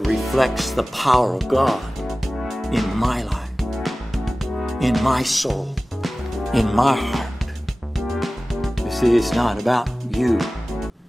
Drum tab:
CC |x---------------|----------------|----------------|----------------|
HH |-xxx--xxx-xx-xxx|x-xx-xxxxxxx--xx|x-xx--xxx-xx-xxx|x-xx--xxx-xx-xxx|
CP |----x-------x---|----x-------x---|----x-------x---|----x-------x---|
SD |----o-------o---|----o-------o---|----o-------o---|----o-------o---|
BD |o-------o-o-----|o-----o-o-o---oo|o-------o-o-----|o-----o-o-o---oo|

CC |----------------|
HH |xxxx--xxxxxx--xx|
CP |----x-------x---|
SD |----o-------o---|
BD |o-------o-o-----|